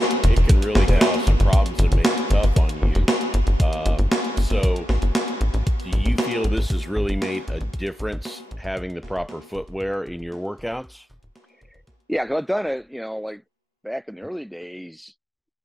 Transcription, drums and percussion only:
0.11 closed hi-hat soft
0.24 closed hi-hat medium
0.37 closed hi-hat soft
0.49 kick loud
0.49 closed hi-hat medium
0.62 closed hi-hat soft
0.75 snare medium
0.88 closed hi-hat soft
1.01 snare loud
1.01 closed hi-hat medium
1.14 closed hi-hat soft
1.27 closed hi-hat medium
1.40 closed hi-hat soft
1.53 kick loud
1.53 closed hi-hat medium
1.66 closed hi-hat soft
1.79 closed hi-hat medium
1.92 closed hi-hat soft
2.05 snare loud
2.05 closed hi-hat medium
2.18 closed hi-hat soft
2.31 closed hi-hat medium
2.43 closed hi-hat soft
2.56 kick loud
2.56 closed hi-hat medium
2.69 closed hi-hat soft
2.95 closed hi-hat soft
3.08 snare loud
3.08 closed hi-hat medium
3.21 closed hi-hat soft
3.34 closed hi-hat medium
3.47 closed hi-hat soft
3.60 kick loud
3.60 closed hi-hat medium
3.73 closed hi-hat soft
3.86 closed hi-hat medium
3.99 closed hi-hat soft
4.12 snare loud
4.12 closed hi-hat medium
4.24 closed hi-hat soft
4.37 closed hi-hat medium
4.50 closed hi-hat soft
4.63 kick loud
4.63 closed hi-hat medium
4.76 closed hi-hat soft
4.89 snare medium
5.02 closed hi-hat soft
5.15 snare loud
5.15 closed hi-hat medium
5.28 closed hi-hat soft
5.41 closed hi-hat medium
5.54 closed hi-hat soft
5.67 kick loud
5.67 closed hi-hat medium
5.80 closed hi-hat soft
5.93 closed hi-hat medium
6.05 closed hi-hat soft
6.18 snare loud
6.18 closed hi-hat medium
6.31 closed hi-hat soft
6.44 closed hi-hat medium
6.57 closed hi-hat soft
6.70 kick loud
6.70 closed hi-hat medium
6.83 closed hi-hat soft
7.09 closed hi-hat soft
7.22 snare loud
7.22 closed hi-hat medium
7.35 closed hi-hat soft
7.48 closed hi-hat medium
7.61 closed hi-hat soft
7.74 kick loud
7.74 closed hi-hat medium
7.87 closed hi-hat soft
7.99 closed hi-hat medium
8.12 closed hi-hat soft
8.25 snare loud
8.25 closed hi-hat medium
8.38 closed hi-hat soft
8.51 closed hi-hat medium
8.64 closed hi-hat soft
8.77 kick loud
8.77 closed hi-hat medium
8.90 closed hi-hat soft
9.03 snare medium
9.16 closed hi-hat soft
9.29 snare loud
9.29 closed hi-hat medium
9.42 closed hi-hat soft
9.55 closed hi-hat medium
9.68 closed hi-hat soft
9.80 kick loud
9.80 closed hi-hat medium
9.93 closed hi-hat soft
10.06 closed hi-hat medium
10.19 closed hi-hat soft
10.32 snare loud
10.32 closed hi-hat medium
10.45 closed hi-hat soft
10.58 closed hi-hat medium
10.71 closed hi-hat soft
10.84 kick loud
10.84 closed hi-hat medium
10.97 closed hi-hat soft
11.10 closed hi-hat soft
11.23 closed hi-hat soft
11.36 snare loud
11.36 closed hi-hat medium
11.49 closed hi-hat soft
11.61 closed hi-hat medium
11.74 closed hi-hat soft
11.87 kick loud
11.87 snare medium
11.87 closed hi-hat medium
12.00 closed hi-hat soft
12.13 closed hi-hat medium
12.26 closed hi-hat soft
12.39 snare loud
12.39 closed hi-hat medium
12.52 closed hi-hat soft
12.65 closed hi-hat medium
12.78 closed hi-hat soft

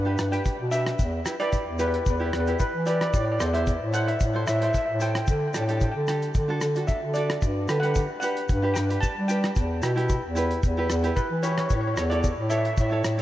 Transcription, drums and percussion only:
0.18 cross-stick medium
0.18 closed hi-hat medium
0.18 shaker medium
0.33 closed hi-hat medium
0.33 shaker soft
0.45 kick medium
0.45 closed hi-hat medium
0.45 shaker medium
0.72 closed hi-hat medium
0.72 shaker medium
0.86 cross-stick medium
0.86 closed hi-hat medium
0.86 shaker soft
0.99 kick medium
0.99 closed hi-hat medium
0.99 shaker medium
1.26 cross-stick medium
1.26 closed hi-hat medium
1.26 shaker medium
1.40 closed hi-hat medium
1.52 kick medium
1.52 closed hi-hat medium
1.52 shaker medium
1.79 closed hi-hat medium
1.79 shaker medium
1.94 closed hi-hat medium
2.06 kick medium
2.06 closed hi-hat medium
2.06 shaker medium
2.33 cross-stick medium
2.33 closed hi-hat medium
2.47 closed hi-hat medium
2.47 shaker soft
2.60 kick medium
2.60 closed hi-hat medium
2.60 shaker medium
2.86 closed hi-hat medium
2.86 shaker medium
3.01 cross-stick medium
3.01 closed hi-hat medium
3.01 shaker soft
3.13 kick loud
3.13 closed hi-hat soft
3.13 shaker medium
3.40 cross-stick medium
3.40 closed hi-hat medium
3.40 shaker medium
3.54 closed hi-hat medium
3.67 kick medium
3.67 closed hi-hat medium
3.67 shaker medium
3.94 closed hi-hat medium
3.94 shaker medium
4.08 closed hi-hat medium
4.20 kick medium
4.20 closed hi-hat medium
4.20 shaker medium
4.47 cross-stick medium
4.47 closed hi-hat medium
4.47 shaker medium
4.61 closed hi-hat medium
4.61 shaker soft
4.74 kick medium
4.74 closed hi-hat medium
4.74 shaker medium
5.00 closed hi-hat medium
5.00 shaker medium
5.15 cross-stick medium
5.15 closed hi-hat medium
5.15 shaker soft
5.27 kick loud
5.27 closed hi-hat medium
5.27 shaker medium
5.54 cross-stick medium
5.54 closed hi-hat medium
5.54 shaker medium
5.69 closed hi-hat medium
5.69 shaker soft
5.81 kick medium
5.81 closed hi-hat medium
5.81 shaker medium
6.08 cross-stick medium
6.08 closed hi-hat medium
6.08 shaker medium
6.22 closed hi-hat soft
6.22 shaker soft
6.34 kick medium
6.34 closed hi-hat medium
6.34 shaker medium
6.61 cross-stick medium
6.61 closed hi-hat medium
6.61 shaker medium
6.75 closed hi-hat medium
6.75 shaker soft
6.88 kick medium
6.88 closed hi-hat medium
6.88 shaker medium
7.14 closed hi-hat medium
7.14 shaker medium
7.30 cross-stick medium
7.30 closed hi-hat medium
7.42 kick medium
7.42 closed hi-hat soft
7.42 shaker medium
7.68 cross-stick medium
7.68 closed hi-hat medium
7.68 shaker medium
7.83 closed hi-hat medium
7.95 kick medium
7.95 closed hi-hat medium
7.95 shaker medium
8.22 closed hi-hat medium
8.22 shaker medium
8.37 closed hi-hat medium
8.49 kick loud
8.49 closed hi-hat medium
8.49 shaker medium
8.76 cross-stick medium
8.76 closed hi-hat medium
8.76 shaker medium
8.90 closed hi-hat medium
8.90 shaker soft
9.03 kick medium
9.03 closed hi-hat medium
9.03 shaker medium
9.29 closed hi-hat medium
9.29 shaker medium
9.43 cross-stick medium
9.43 closed hi-hat medium
9.43 shaker soft
9.56 kick medium
9.56 closed hi-hat medium
9.56 shaker medium
9.82 cross-stick medium
9.82 closed hi-hat medium
9.82 shaker medium
9.97 closed hi-hat medium
10.09 kick medium
10.09 closed hi-hat medium
10.09 shaker medium
10.36 closed hi-hat medium
10.36 shaker medium
10.51 closed hi-hat medium
10.63 kick loud
10.63 closed hi-hat medium
10.63 shaker medium
10.90 cross-stick medium
10.90 closed hi-hat medium
10.90 shaker medium
11.04 closed hi-hat medium
11.04 shaker soft
11.16 kick medium
11.16 closed hi-hat soft
11.16 shaker medium
11.43 closed hi-hat medium
11.43 shaker medium
11.58 cross-stick medium
11.58 closed hi-hat medium
11.70 kick medium
11.70 closed hi-hat medium
11.70 shaker medium
11.97 cross-stick medium
11.97 closed hi-hat medium
11.97 shaker medium
12.11 closed hi-hat medium
12.24 kick medium
12.24 closed hi-hat medium
12.24 shaker medium
12.50 closed hi-hat medium
12.50 shaker medium
12.65 closed hi-hat medium
12.77 kick loud
12.77 closed hi-hat medium
12.77 shaker medium
13.04 cross-stick medium
13.04 closed hi-hat medium
13.04 shaker medium

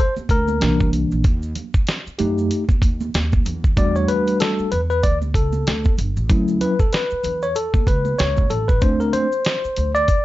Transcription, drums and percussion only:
0.17 high conga medium
0.17 maracas soft
0.29 kick medium
0.29 closed hi-hat medium
0.29 maracas soft
0.48 high conga medium
0.48 maracas medium
0.61 snare loud
0.61 closed hi-hat medium
0.61 maracas medium
0.80 kick medium
0.80 high conga medium
0.80 maracas soft
0.93 closed hi-hat medium
0.93 low conga medium
0.93 maracas soft
1.11 maracas soft
1.24 kick loud
1.24 closed hi-hat medium
1.24 maracas medium
1.43 maracas soft
1.55 closed hi-hat medium
1.55 high conga soft
1.55 low conga medium
1.55 maracas soft
1.74 kick medium
1.74 maracas soft
1.87 snare loud
1.87 closed hi-hat loud
1.87 maracas medium
2.07 maracas soft
2.19 closed hi-hat medium
2.19 low conga medium
2.19 maracas soft
2.38 maracas soft
2.51 closed hi-hat medium
2.51 maracas medium
2.69 kick medium
2.69 high conga medium
2.69 maracas soft
2.82 kick medium
2.82 closed hi-hat medium
2.82 maracas soft
3.01 high conga medium
3.01 maracas soft
3.14 snare loud
3.14 closed hi-hat loud
3.14 maracas medium
3.32 kick medium
3.32 high conga medium
3.32 maracas soft
3.45 closed hi-hat medium
3.45 low conga medium
3.45 maracas soft
3.64 kick medium
3.64 maracas soft
3.77 kick loud
3.77 closed hi-hat medium
3.77 maracas medium
3.96 maracas soft
4.08 closed hi-hat medium
4.08 high conga soft
4.08 low conga soft
4.08 maracas soft
4.27 closed hi-hat soft
4.27 maracas soft
4.40 snare loud
4.40 closed hi-hat medium
4.40 maracas medium
4.59 maracas soft
4.72 closed hi-hat medium
4.72 low conga medium
4.72 maracas soft
4.90 maracas soft
5.03 kick medium
5.03 closed hi-hat medium
5.03 maracas medium
5.22 high conga medium
5.22 maracas soft
5.34 kick medium
5.34 closed hi-hat medium
5.34 maracas soft
5.52 high conga medium
5.52 maracas medium
5.67 snare loud
5.67 closed hi-hat loud
5.67 maracas medium
5.85 kick medium
5.85 high conga medium
5.85 maracas soft
5.98 closed hi-hat medium
5.98 low conga medium
5.98 maracas soft
6.17 maracas soft
6.30 kick loud
6.30 closed hi-hat medium
6.30 maracas medium
6.48 maracas soft
6.61 closed hi-hat medium
6.61 high conga soft
6.61 low conga medium
6.61 maracas soft
6.79 kick medium
6.79 maracas medium
6.93 snare loud
6.93 closed hi-hat loud
6.93 maracas medium
7.11 maracas soft
7.24 closed hi-hat medium
7.24 low conga medium
7.24 maracas soft
7.42 maracas soft
7.55 closed hi-hat medium
7.55 maracas medium
7.74 kick medium
7.74 high conga medium
7.74 maracas soft
7.87 kick loud
7.87 closed hi-hat medium
7.87 maracas soft
8.05 high conga medium
8.05 maracas soft
8.19 snare loud
8.19 closed hi-hat medium
8.19 maracas medium
8.37 kick medium
8.37 high conga medium
8.37 maracas soft
8.50 closed hi-hat medium
8.50 low conga medium
8.50 maracas soft
8.69 kick medium
8.69 maracas soft
8.81 kick loud
8.81 closed hi-hat medium
8.81 maracas medium
9.00 maracas soft
9.13 closed hi-hat medium
9.13 high conga soft
9.13 low conga medium
9.13 maracas soft
9.32 maracas soft
9.45 snare loud
9.45 closed hi-hat loud
9.45 maracas medium
9.64 maracas soft
9.76 closed hi-hat medium
9.76 low conga medium
9.76 maracas soft
9.95 maracas soft
10.08 kick medium
10.08 closed hi-hat medium
10.08 maracas medium

